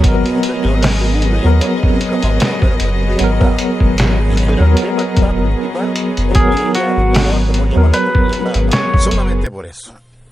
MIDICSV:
0, 0, Header, 1, 6, 480
1, 0, Start_track
1, 0, Key_signature, 5, "minor"
1, 0, Tempo, 789474
1, 21, Time_signature, 4, 2, 24, 8
1, 5755, End_track
2, 0, Start_track
2, 0, Title_t, "Electric slide guitar"
2, 0, Program_c, 0, 29
2, 3863, Note_on_c, 0, 68, 99
2, 4080, Note_off_c, 0, 68, 0
2, 4105, Note_on_c, 0, 66, 100
2, 4435, Note_off_c, 0, 66, 0
2, 4826, Note_on_c, 0, 71, 99
2, 5260, Note_off_c, 0, 71, 0
2, 5306, Note_on_c, 0, 73, 87
2, 5636, Note_off_c, 0, 73, 0
2, 5755, End_track
3, 0, Start_track
3, 0, Title_t, "String section"
3, 0, Program_c, 1, 48
3, 0, Note_on_c, 1, 54, 73
3, 0, Note_on_c, 1, 59, 68
3, 0, Note_on_c, 1, 68, 71
3, 23, Note_on_c, 1, 75, 84
3, 3864, Note_off_c, 1, 75, 0
3, 5755, Note_off_c, 1, 54, 0
3, 5755, Note_off_c, 1, 59, 0
3, 5755, Note_off_c, 1, 68, 0
3, 5755, End_track
4, 0, Start_track
4, 0, Title_t, "Tine electric piano"
4, 0, Program_c, 2, 4
4, 0, Control_c, 2, 64, 127
4, 0, Note_on_c, 2, 54, 90
4, 0, Note_on_c, 2, 59, 73
4, 0, Note_on_c, 2, 70, 82
4, 24, Note_off_c, 2, 59, 0
4, 24, Note_on_c, 2, 59, 82
4, 51, Note_off_c, 2, 70, 0
4, 51, Note_on_c, 2, 70, 97
4, 829, Note_off_c, 2, 54, 0
4, 842, Note_off_c, 2, 59, 0
4, 856, Note_off_c, 2, 70, 0
4, 862, Note_on_c, 2, 54, 81
4, 876, Note_on_c, 2, 59, 71
4, 889, Note_on_c, 2, 70, 82
4, 974, Note_off_c, 2, 54, 0
4, 981, Note_off_c, 2, 59, 0
4, 987, Note_off_c, 2, 70, 0
4, 1917, Note_on_c, 2, 54, 91
4, 1945, Note_on_c, 2, 59, 85
4, 1969, Note_on_c, 2, 70, 96
4, 2749, Note_off_c, 2, 54, 0
4, 2763, Note_off_c, 2, 59, 0
4, 2775, Note_off_c, 2, 70, 0
4, 2784, Note_on_c, 2, 54, 77
4, 2796, Note_on_c, 2, 59, 69
4, 2809, Note_on_c, 2, 70, 85
4, 2868, Note_off_c, 2, 54, 0
4, 2875, Note_on_c, 2, 54, 75
4, 2877, Note_off_c, 2, 59, 0
4, 2883, Note_off_c, 2, 70, 0
4, 2903, Note_on_c, 2, 59, 67
4, 2930, Note_on_c, 2, 70, 84
4, 3822, Note_off_c, 2, 54, 0
4, 3836, Note_off_c, 2, 59, 0
4, 3837, Note_on_c, 2, 54, 92
4, 3849, Note_off_c, 2, 70, 0
4, 3862, Note_on_c, 2, 59, 82
4, 3890, Note_on_c, 2, 70, 98
4, 4669, Note_off_c, 2, 54, 0
4, 4681, Note_off_c, 2, 59, 0
4, 4695, Note_off_c, 2, 70, 0
4, 4702, Note_on_c, 2, 54, 75
4, 4714, Note_on_c, 2, 59, 67
4, 4726, Note_on_c, 2, 70, 86
4, 4813, Note_off_c, 2, 54, 0
4, 4819, Note_off_c, 2, 59, 0
4, 4826, Note_off_c, 2, 70, 0
4, 5755, End_track
5, 0, Start_track
5, 0, Title_t, "Analog synth bass"
5, 0, Program_c, 3, 38
5, 23, Note_on_c, 3, 32, 97
5, 138, Note_off_c, 3, 32, 0
5, 391, Note_on_c, 3, 32, 103
5, 846, Note_off_c, 3, 32, 0
5, 878, Note_on_c, 3, 39, 97
5, 971, Note_off_c, 3, 39, 0
5, 1356, Note_on_c, 3, 32, 105
5, 1450, Note_off_c, 3, 32, 0
5, 1704, Note_on_c, 3, 30, 100
5, 1917, Note_off_c, 3, 30, 0
5, 1946, Note_on_c, 3, 32, 92
5, 2059, Note_off_c, 3, 32, 0
5, 2315, Note_on_c, 3, 32, 104
5, 2768, Note_off_c, 3, 32, 0
5, 2794, Note_on_c, 3, 39, 99
5, 2889, Note_off_c, 3, 39, 0
5, 3143, Note_on_c, 3, 27, 99
5, 3276, Note_on_c, 3, 32, 104
5, 3285, Note_off_c, 3, 27, 0
5, 3370, Note_off_c, 3, 32, 0
5, 3755, Note_on_c, 3, 30, 95
5, 3849, Note_off_c, 3, 30, 0
5, 3863, Note_on_c, 3, 32, 97
5, 3977, Note_off_c, 3, 32, 0
5, 4237, Note_on_c, 3, 32, 97
5, 4690, Note_off_c, 3, 32, 0
5, 4717, Note_on_c, 3, 39, 103
5, 4810, Note_off_c, 3, 39, 0
5, 5197, Note_on_c, 3, 32, 106
5, 5290, Note_off_c, 3, 32, 0
5, 5545, Note_on_c, 3, 30, 96
5, 5755, Note_off_c, 3, 30, 0
5, 5755, End_track
6, 0, Start_track
6, 0, Title_t, "Drums"
6, 22, Note_on_c, 9, 36, 111
6, 24, Note_on_c, 9, 42, 90
6, 83, Note_off_c, 9, 36, 0
6, 85, Note_off_c, 9, 42, 0
6, 155, Note_on_c, 9, 42, 41
6, 216, Note_off_c, 9, 42, 0
6, 262, Note_on_c, 9, 42, 72
6, 323, Note_off_c, 9, 42, 0
6, 502, Note_on_c, 9, 46, 87
6, 512, Note_on_c, 9, 38, 115
6, 563, Note_off_c, 9, 46, 0
6, 573, Note_off_c, 9, 38, 0
6, 742, Note_on_c, 9, 42, 63
6, 803, Note_off_c, 9, 42, 0
6, 981, Note_on_c, 9, 42, 92
6, 1042, Note_off_c, 9, 42, 0
6, 1113, Note_on_c, 9, 36, 89
6, 1173, Note_off_c, 9, 36, 0
6, 1220, Note_on_c, 9, 42, 68
6, 1281, Note_off_c, 9, 42, 0
6, 1352, Note_on_c, 9, 42, 45
6, 1413, Note_off_c, 9, 42, 0
6, 1460, Note_on_c, 9, 42, 85
6, 1470, Note_on_c, 9, 38, 117
6, 1521, Note_off_c, 9, 42, 0
6, 1531, Note_off_c, 9, 38, 0
6, 1593, Note_on_c, 9, 36, 100
6, 1653, Note_off_c, 9, 36, 0
6, 1701, Note_on_c, 9, 42, 68
6, 1762, Note_off_c, 9, 42, 0
6, 1939, Note_on_c, 9, 42, 93
6, 2000, Note_off_c, 9, 42, 0
6, 2072, Note_on_c, 9, 36, 94
6, 2133, Note_off_c, 9, 36, 0
6, 2180, Note_on_c, 9, 42, 67
6, 2240, Note_off_c, 9, 42, 0
6, 2312, Note_on_c, 9, 36, 97
6, 2373, Note_off_c, 9, 36, 0
6, 2419, Note_on_c, 9, 42, 91
6, 2430, Note_on_c, 9, 38, 114
6, 2480, Note_off_c, 9, 42, 0
6, 2490, Note_off_c, 9, 38, 0
6, 2659, Note_on_c, 9, 42, 70
6, 2720, Note_off_c, 9, 42, 0
6, 2899, Note_on_c, 9, 42, 89
6, 2960, Note_off_c, 9, 42, 0
6, 3033, Note_on_c, 9, 42, 40
6, 3094, Note_off_c, 9, 42, 0
6, 3141, Note_on_c, 9, 42, 66
6, 3142, Note_on_c, 9, 36, 94
6, 3201, Note_off_c, 9, 42, 0
6, 3203, Note_off_c, 9, 36, 0
6, 3621, Note_on_c, 9, 42, 66
6, 3682, Note_off_c, 9, 42, 0
6, 3753, Note_on_c, 9, 42, 45
6, 3813, Note_off_c, 9, 42, 0
6, 3859, Note_on_c, 9, 42, 87
6, 3861, Note_on_c, 9, 36, 107
6, 3920, Note_off_c, 9, 42, 0
6, 3922, Note_off_c, 9, 36, 0
6, 3994, Note_on_c, 9, 42, 42
6, 4055, Note_off_c, 9, 42, 0
6, 4102, Note_on_c, 9, 42, 69
6, 4162, Note_off_c, 9, 42, 0
6, 4344, Note_on_c, 9, 46, 86
6, 4354, Note_on_c, 9, 38, 119
6, 4405, Note_off_c, 9, 46, 0
6, 4415, Note_off_c, 9, 38, 0
6, 4584, Note_on_c, 9, 42, 68
6, 4645, Note_off_c, 9, 42, 0
6, 4825, Note_on_c, 9, 42, 98
6, 4886, Note_off_c, 9, 42, 0
6, 4954, Note_on_c, 9, 36, 85
6, 5015, Note_off_c, 9, 36, 0
6, 5063, Note_on_c, 9, 42, 63
6, 5124, Note_off_c, 9, 42, 0
6, 5194, Note_on_c, 9, 42, 48
6, 5255, Note_off_c, 9, 42, 0
6, 5299, Note_on_c, 9, 42, 94
6, 5309, Note_on_c, 9, 38, 116
6, 5360, Note_off_c, 9, 42, 0
6, 5370, Note_off_c, 9, 38, 0
6, 5433, Note_on_c, 9, 36, 98
6, 5494, Note_off_c, 9, 36, 0
6, 5540, Note_on_c, 9, 42, 67
6, 5601, Note_off_c, 9, 42, 0
6, 5755, End_track
0, 0, End_of_file